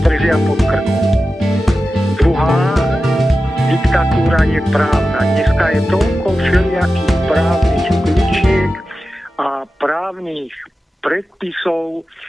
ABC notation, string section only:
X:1
M:4/4
L:1/8
Q:1/4=111
K:Gdor
V:1 name="String section"
[Gg]4- [Gg] [Aa]3 | [Gg]4 [Ee]4 | [Gg]4 [Aa]3 [Gg]- | [Gg]6 [Ee] [B,Ad] |
z8 |]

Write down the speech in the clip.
držia pod krkom. Druhá diktatúra je právna. Dneska je toľko všelijakých právnych kľúčiek a právnych predpisov,